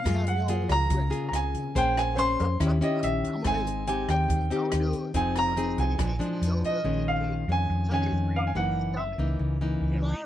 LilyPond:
<<
  \new Staff \with { instrumentName = "Grand piano" } { \time 4/4 \key bes \phrygian \tempo 4 = 142 f''8 ges''4 bes''8~ \tuplet 3/2 { bes''4~ bes''16 bes''16 } aes''4 | g''8 aes''8 c'''4 r8 ees''8 fes''4 | aes''4 aes''8 g''2~ g''8 | aes''8 bes''4 aes''2 ees''8~ |
\key bes \minor ees''8 f''4 aes''4 aes''8~ \tuplet 3/2 { aes''8. f''8 aes''16 } | ges''4 e''4 r2 | }
  \new Staff \with { instrumentName = "Nylon-string guitar" } { \time 4/4 \key bes \phrygian << { <bes f' aes'>8 r8 <bes f' aes'>4. <bes f' aes'>4. | <des' aes' c''>4 <des' aes' c''>4 <des' fes' g'>8 <des' fes' g'>4. | <c' ees'>4 <c' ees' g'>4. <c' ees' g'>4. | <c' ees' aes'>4 <c' ees' aes'>4 <f aes d'>8 <f aes d'>4. |
\key bes \minor <ees aes des'>4. <ees aes des'>4 <ees aes des'>4. | <e bes ees'>4 r8 <e bes ees'>4 <e bes ees'>4. | } \\ { ges2 des2 | bes2 ees2 | aes2 ees2 | f2 bes,2 |
bes,2 f,2 | ges,2 des2 | } >> }
  \new Staff \with { instrumentName = "Fingered electric bass" } { \clef bass \time 4/4 \key bes \phrygian ges,4. des,8 des,8 r8 des,8 r8 | bes,,4. f,8 ees,8 r8 bes,,8 r8 | aes,,4. ees,8 ees,8 r8 ees,8 r8 | f,,4. c,8 bes,,8 r8 f,8 r8 |
\key bes \minor bes,,4. f,8 f,4 f,4 | ges,,4. des,8 des,4 des,4 | }
  \new DrumStaff \with { instrumentName = "Drums" } \drummode { \time 4/4 <hh bd ss>8 hh8 hh8 <hh bd ss>8 <hh bd>8 hh8 <hh ss>8 <hh bd>8 | <hh bd>8 <hh ss>8 hh8 <hh bd>8 <hh bd ss>8 hh8 hh8 <hh bd>8 | <hh bd ss>8 hh8 hh8 <hh bd ss>8 <hh bd>8 hh8 <hh ss>8 <hh bd>8 | <hh bd>8 <hh ss>8 hh8 <hh bd>8 <hh bd ss>8 hh8 hh8 <hh bd>8 |
r4 r4 r4 r4 | r4 r4 r4 r4 | }
>>